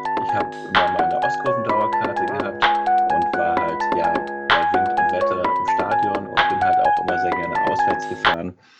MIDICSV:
0, 0, Header, 1, 4, 480
1, 0, Start_track
1, 0, Tempo, 468750
1, 1735, Time_signature, 4, 2, 24, 8
1, 8540, End_track
2, 0, Start_track
2, 0, Title_t, "Synth bell"
2, 0, Program_c, 0, 98
2, 54, Note_on_c, 0, 81, 85
2, 62, Note_on_c, 0, 93, 60
2, 261, Note_off_c, 0, 81, 0
2, 265, Note_off_c, 0, 93, 0
2, 295, Note_on_c, 0, 80, 75
2, 303, Note_on_c, 0, 92, 62
2, 746, Note_off_c, 0, 80, 0
2, 750, Note_off_c, 0, 92, 0
2, 775, Note_on_c, 0, 80, 84
2, 783, Note_on_c, 0, 92, 61
2, 981, Note_off_c, 0, 80, 0
2, 986, Note_off_c, 0, 92, 0
2, 1014, Note_on_c, 0, 78, 86
2, 1022, Note_on_c, 0, 90, 65
2, 1220, Note_off_c, 0, 78, 0
2, 1225, Note_off_c, 0, 90, 0
2, 1254, Note_on_c, 0, 80, 81
2, 1262, Note_on_c, 0, 92, 68
2, 1460, Note_off_c, 0, 80, 0
2, 1465, Note_off_c, 0, 92, 0
2, 1495, Note_on_c, 0, 85, 70
2, 1503, Note_on_c, 0, 73, 54
2, 1701, Note_off_c, 0, 85, 0
2, 1706, Note_off_c, 0, 73, 0
2, 1734, Note_on_c, 0, 83, 112
2, 1742, Note_on_c, 0, 95, 90
2, 1940, Note_off_c, 0, 83, 0
2, 1945, Note_off_c, 0, 95, 0
2, 1976, Note_on_c, 0, 81, 81
2, 1984, Note_on_c, 0, 93, 66
2, 2181, Note_off_c, 0, 81, 0
2, 2186, Note_off_c, 0, 93, 0
2, 2214, Note_on_c, 0, 80, 74
2, 2222, Note_on_c, 0, 92, 57
2, 2665, Note_off_c, 0, 80, 0
2, 2670, Note_off_c, 0, 92, 0
2, 2694, Note_on_c, 0, 80, 90
2, 2702, Note_on_c, 0, 92, 74
2, 2900, Note_off_c, 0, 80, 0
2, 2905, Note_off_c, 0, 92, 0
2, 2936, Note_on_c, 0, 78, 77
2, 2944, Note_on_c, 0, 90, 62
2, 3141, Note_off_c, 0, 78, 0
2, 3146, Note_off_c, 0, 90, 0
2, 3175, Note_on_c, 0, 80, 89
2, 3183, Note_on_c, 0, 92, 64
2, 3381, Note_off_c, 0, 80, 0
2, 3386, Note_off_c, 0, 92, 0
2, 3415, Note_on_c, 0, 78, 84
2, 3423, Note_on_c, 0, 90, 66
2, 3621, Note_off_c, 0, 78, 0
2, 3625, Note_off_c, 0, 90, 0
2, 3655, Note_on_c, 0, 83, 102
2, 3663, Note_on_c, 0, 95, 73
2, 3861, Note_off_c, 0, 83, 0
2, 3865, Note_off_c, 0, 95, 0
2, 3895, Note_on_c, 0, 81, 77
2, 3903, Note_on_c, 0, 93, 64
2, 4101, Note_off_c, 0, 81, 0
2, 4106, Note_off_c, 0, 93, 0
2, 4135, Note_on_c, 0, 80, 81
2, 4143, Note_on_c, 0, 92, 57
2, 4586, Note_off_c, 0, 80, 0
2, 4590, Note_off_c, 0, 92, 0
2, 4615, Note_on_c, 0, 80, 94
2, 4623, Note_on_c, 0, 92, 64
2, 4821, Note_off_c, 0, 80, 0
2, 4825, Note_off_c, 0, 92, 0
2, 4855, Note_on_c, 0, 78, 73
2, 4863, Note_on_c, 0, 90, 61
2, 5061, Note_off_c, 0, 78, 0
2, 5065, Note_off_c, 0, 90, 0
2, 5094, Note_on_c, 0, 80, 86
2, 5103, Note_on_c, 0, 92, 70
2, 5301, Note_off_c, 0, 80, 0
2, 5305, Note_off_c, 0, 92, 0
2, 5335, Note_on_c, 0, 85, 75
2, 5343, Note_on_c, 0, 73, 55
2, 5541, Note_off_c, 0, 85, 0
2, 5546, Note_off_c, 0, 73, 0
2, 5576, Note_on_c, 0, 83, 108
2, 5584, Note_on_c, 0, 95, 83
2, 5782, Note_off_c, 0, 83, 0
2, 5786, Note_off_c, 0, 95, 0
2, 5815, Note_on_c, 0, 81, 88
2, 5823, Note_on_c, 0, 93, 61
2, 6021, Note_off_c, 0, 81, 0
2, 6026, Note_off_c, 0, 93, 0
2, 6055, Note_on_c, 0, 80, 76
2, 6063, Note_on_c, 0, 92, 58
2, 6506, Note_off_c, 0, 80, 0
2, 6510, Note_off_c, 0, 92, 0
2, 6535, Note_on_c, 0, 80, 98
2, 6543, Note_on_c, 0, 92, 74
2, 6741, Note_off_c, 0, 80, 0
2, 6745, Note_off_c, 0, 92, 0
2, 6774, Note_on_c, 0, 78, 81
2, 6783, Note_on_c, 0, 90, 66
2, 6981, Note_off_c, 0, 78, 0
2, 6985, Note_off_c, 0, 90, 0
2, 7015, Note_on_c, 0, 80, 93
2, 7024, Note_on_c, 0, 92, 70
2, 7221, Note_off_c, 0, 80, 0
2, 7226, Note_off_c, 0, 92, 0
2, 7255, Note_on_c, 0, 78, 87
2, 7263, Note_on_c, 0, 90, 63
2, 7461, Note_off_c, 0, 78, 0
2, 7466, Note_off_c, 0, 90, 0
2, 7494, Note_on_c, 0, 83, 93
2, 7502, Note_on_c, 0, 95, 77
2, 7700, Note_off_c, 0, 83, 0
2, 7705, Note_off_c, 0, 95, 0
2, 7734, Note_on_c, 0, 81, 82
2, 7742, Note_on_c, 0, 93, 63
2, 7940, Note_off_c, 0, 81, 0
2, 7945, Note_off_c, 0, 93, 0
2, 7974, Note_on_c, 0, 80, 77
2, 7982, Note_on_c, 0, 92, 64
2, 8426, Note_off_c, 0, 80, 0
2, 8430, Note_off_c, 0, 92, 0
2, 8456, Note_on_c, 0, 80, 85
2, 8464, Note_on_c, 0, 92, 62
2, 8540, Note_off_c, 0, 80, 0
2, 8540, Note_off_c, 0, 92, 0
2, 8540, End_track
3, 0, Start_track
3, 0, Title_t, "808-style bass"
3, 0, Program_c, 1, 38
3, 0, Note_on_c, 1, 32, 108
3, 160, Note_off_c, 1, 32, 0
3, 174, Note_on_c, 1, 32, 106
3, 405, Note_off_c, 1, 32, 0
3, 415, Note_on_c, 1, 32, 104
3, 991, Note_off_c, 1, 32, 0
3, 1015, Note_on_c, 1, 32, 104
3, 1706, Note_off_c, 1, 32, 0
3, 1735, Note_on_c, 1, 37, 109
3, 2080, Note_off_c, 1, 37, 0
3, 2094, Note_on_c, 1, 37, 108
3, 2335, Note_on_c, 1, 49, 104
3, 2350, Note_off_c, 1, 37, 0
3, 2449, Note_off_c, 1, 49, 0
3, 2455, Note_on_c, 1, 37, 107
3, 3376, Note_off_c, 1, 37, 0
3, 3415, Note_on_c, 1, 37, 101
3, 3645, Note_off_c, 1, 37, 0
3, 3655, Note_on_c, 1, 37, 109
3, 4000, Note_off_c, 1, 37, 0
3, 4014, Note_on_c, 1, 37, 99
3, 4245, Note_off_c, 1, 37, 0
3, 4255, Note_on_c, 1, 37, 108
3, 4601, Note_off_c, 1, 37, 0
3, 4855, Note_on_c, 1, 37, 108
3, 5546, Note_off_c, 1, 37, 0
3, 5575, Note_on_c, 1, 32, 107
3, 5920, Note_off_c, 1, 32, 0
3, 5934, Note_on_c, 1, 32, 106
3, 6280, Note_off_c, 1, 32, 0
3, 6295, Note_on_c, 1, 32, 106
3, 6871, Note_off_c, 1, 32, 0
3, 7255, Note_on_c, 1, 32, 106
3, 7485, Note_off_c, 1, 32, 0
3, 7495, Note_on_c, 1, 32, 111
3, 7840, Note_off_c, 1, 32, 0
3, 7854, Note_on_c, 1, 32, 102
3, 8084, Note_off_c, 1, 32, 0
3, 8095, Note_on_c, 1, 32, 106
3, 8540, Note_off_c, 1, 32, 0
3, 8540, End_track
4, 0, Start_track
4, 0, Title_t, "Drums"
4, 54, Note_on_c, 9, 42, 88
4, 157, Note_off_c, 9, 42, 0
4, 174, Note_on_c, 9, 36, 99
4, 176, Note_on_c, 9, 42, 68
4, 276, Note_off_c, 9, 36, 0
4, 278, Note_off_c, 9, 42, 0
4, 297, Note_on_c, 9, 42, 89
4, 400, Note_off_c, 9, 42, 0
4, 412, Note_on_c, 9, 42, 58
4, 415, Note_on_c, 9, 36, 99
4, 515, Note_off_c, 9, 42, 0
4, 517, Note_off_c, 9, 36, 0
4, 536, Note_on_c, 9, 46, 75
4, 639, Note_off_c, 9, 46, 0
4, 774, Note_on_c, 9, 39, 122
4, 778, Note_on_c, 9, 42, 80
4, 876, Note_off_c, 9, 39, 0
4, 880, Note_off_c, 9, 42, 0
4, 896, Note_on_c, 9, 42, 66
4, 998, Note_off_c, 9, 42, 0
4, 1013, Note_on_c, 9, 42, 77
4, 1015, Note_on_c, 9, 36, 92
4, 1115, Note_off_c, 9, 42, 0
4, 1117, Note_off_c, 9, 36, 0
4, 1134, Note_on_c, 9, 42, 55
4, 1236, Note_off_c, 9, 42, 0
4, 1251, Note_on_c, 9, 42, 83
4, 1353, Note_off_c, 9, 42, 0
4, 1375, Note_on_c, 9, 42, 61
4, 1478, Note_off_c, 9, 42, 0
4, 1495, Note_on_c, 9, 42, 87
4, 1597, Note_off_c, 9, 42, 0
4, 1735, Note_on_c, 9, 36, 123
4, 1735, Note_on_c, 9, 42, 84
4, 1837, Note_off_c, 9, 36, 0
4, 1838, Note_off_c, 9, 42, 0
4, 1852, Note_on_c, 9, 42, 47
4, 1955, Note_off_c, 9, 42, 0
4, 1974, Note_on_c, 9, 42, 87
4, 2077, Note_off_c, 9, 42, 0
4, 2094, Note_on_c, 9, 36, 98
4, 2096, Note_on_c, 9, 42, 69
4, 2196, Note_off_c, 9, 36, 0
4, 2198, Note_off_c, 9, 42, 0
4, 2217, Note_on_c, 9, 42, 88
4, 2320, Note_off_c, 9, 42, 0
4, 2332, Note_on_c, 9, 42, 60
4, 2435, Note_off_c, 9, 42, 0
4, 2455, Note_on_c, 9, 36, 94
4, 2457, Note_on_c, 9, 42, 69
4, 2557, Note_off_c, 9, 36, 0
4, 2559, Note_off_c, 9, 42, 0
4, 2694, Note_on_c, 9, 39, 120
4, 2698, Note_on_c, 9, 42, 83
4, 2796, Note_off_c, 9, 39, 0
4, 2800, Note_off_c, 9, 42, 0
4, 2815, Note_on_c, 9, 42, 65
4, 2918, Note_off_c, 9, 42, 0
4, 2932, Note_on_c, 9, 42, 76
4, 3035, Note_off_c, 9, 42, 0
4, 3054, Note_on_c, 9, 42, 54
4, 3156, Note_off_c, 9, 42, 0
4, 3171, Note_on_c, 9, 42, 82
4, 3273, Note_off_c, 9, 42, 0
4, 3296, Note_on_c, 9, 42, 59
4, 3398, Note_off_c, 9, 42, 0
4, 3415, Note_on_c, 9, 36, 89
4, 3415, Note_on_c, 9, 42, 85
4, 3517, Note_off_c, 9, 36, 0
4, 3517, Note_off_c, 9, 42, 0
4, 3655, Note_on_c, 9, 36, 123
4, 3656, Note_on_c, 9, 42, 84
4, 3757, Note_off_c, 9, 36, 0
4, 3758, Note_off_c, 9, 42, 0
4, 3773, Note_on_c, 9, 42, 48
4, 3875, Note_off_c, 9, 42, 0
4, 3894, Note_on_c, 9, 42, 89
4, 3997, Note_off_c, 9, 42, 0
4, 4014, Note_on_c, 9, 36, 98
4, 4016, Note_on_c, 9, 42, 67
4, 4116, Note_off_c, 9, 36, 0
4, 4118, Note_off_c, 9, 42, 0
4, 4138, Note_on_c, 9, 42, 89
4, 4240, Note_off_c, 9, 42, 0
4, 4253, Note_on_c, 9, 42, 61
4, 4255, Note_on_c, 9, 36, 102
4, 4355, Note_off_c, 9, 42, 0
4, 4358, Note_off_c, 9, 36, 0
4, 4377, Note_on_c, 9, 42, 66
4, 4479, Note_off_c, 9, 42, 0
4, 4614, Note_on_c, 9, 39, 120
4, 4618, Note_on_c, 9, 42, 82
4, 4717, Note_off_c, 9, 39, 0
4, 4721, Note_off_c, 9, 42, 0
4, 4736, Note_on_c, 9, 42, 64
4, 4839, Note_off_c, 9, 42, 0
4, 4853, Note_on_c, 9, 42, 75
4, 4855, Note_on_c, 9, 36, 93
4, 4956, Note_off_c, 9, 42, 0
4, 4957, Note_off_c, 9, 36, 0
4, 4974, Note_on_c, 9, 42, 55
4, 5077, Note_off_c, 9, 42, 0
4, 5091, Note_on_c, 9, 42, 80
4, 5194, Note_off_c, 9, 42, 0
4, 5216, Note_on_c, 9, 42, 60
4, 5318, Note_off_c, 9, 42, 0
4, 5335, Note_on_c, 9, 42, 89
4, 5437, Note_off_c, 9, 42, 0
4, 5575, Note_on_c, 9, 36, 125
4, 5576, Note_on_c, 9, 42, 84
4, 5677, Note_off_c, 9, 36, 0
4, 5678, Note_off_c, 9, 42, 0
4, 5693, Note_on_c, 9, 42, 47
4, 5795, Note_off_c, 9, 42, 0
4, 5814, Note_on_c, 9, 42, 88
4, 5917, Note_off_c, 9, 42, 0
4, 5934, Note_on_c, 9, 36, 101
4, 5936, Note_on_c, 9, 42, 69
4, 6036, Note_off_c, 9, 36, 0
4, 6038, Note_off_c, 9, 42, 0
4, 6057, Note_on_c, 9, 42, 88
4, 6160, Note_off_c, 9, 42, 0
4, 6172, Note_on_c, 9, 42, 59
4, 6275, Note_off_c, 9, 42, 0
4, 6295, Note_on_c, 9, 36, 93
4, 6297, Note_on_c, 9, 42, 67
4, 6397, Note_off_c, 9, 36, 0
4, 6399, Note_off_c, 9, 42, 0
4, 6534, Note_on_c, 9, 39, 116
4, 6538, Note_on_c, 9, 42, 80
4, 6636, Note_off_c, 9, 39, 0
4, 6640, Note_off_c, 9, 42, 0
4, 6656, Note_on_c, 9, 42, 65
4, 6758, Note_off_c, 9, 42, 0
4, 6773, Note_on_c, 9, 42, 76
4, 6875, Note_off_c, 9, 42, 0
4, 6894, Note_on_c, 9, 42, 53
4, 6996, Note_off_c, 9, 42, 0
4, 7011, Note_on_c, 9, 42, 83
4, 7113, Note_off_c, 9, 42, 0
4, 7135, Note_on_c, 9, 42, 60
4, 7237, Note_off_c, 9, 42, 0
4, 7254, Note_on_c, 9, 42, 86
4, 7255, Note_on_c, 9, 36, 94
4, 7357, Note_off_c, 9, 36, 0
4, 7357, Note_off_c, 9, 42, 0
4, 7495, Note_on_c, 9, 36, 123
4, 7495, Note_on_c, 9, 42, 82
4, 7597, Note_off_c, 9, 36, 0
4, 7598, Note_off_c, 9, 42, 0
4, 7613, Note_on_c, 9, 42, 47
4, 7715, Note_off_c, 9, 42, 0
4, 7734, Note_on_c, 9, 42, 87
4, 7836, Note_off_c, 9, 42, 0
4, 7854, Note_on_c, 9, 36, 96
4, 7855, Note_on_c, 9, 42, 68
4, 7956, Note_off_c, 9, 36, 0
4, 7958, Note_off_c, 9, 42, 0
4, 7977, Note_on_c, 9, 42, 88
4, 8080, Note_off_c, 9, 42, 0
4, 8092, Note_on_c, 9, 42, 61
4, 8095, Note_on_c, 9, 36, 98
4, 8195, Note_off_c, 9, 42, 0
4, 8197, Note_off_c, 9, 36, 0
4, 8216, Note_on_c, 9, 46, 72
4, 8319, Note_off_c, 9, 46, 0
4, 8454, Note_on_c, 9, 39, 123
4, 8458, Note_on_c, 9, 42, 82
4, 8540, Note_off_c, 9, 39, 0
4, 8540, Note_off_c, 9, 42, 0
4, 8540, End_track
0, 0, End_of_file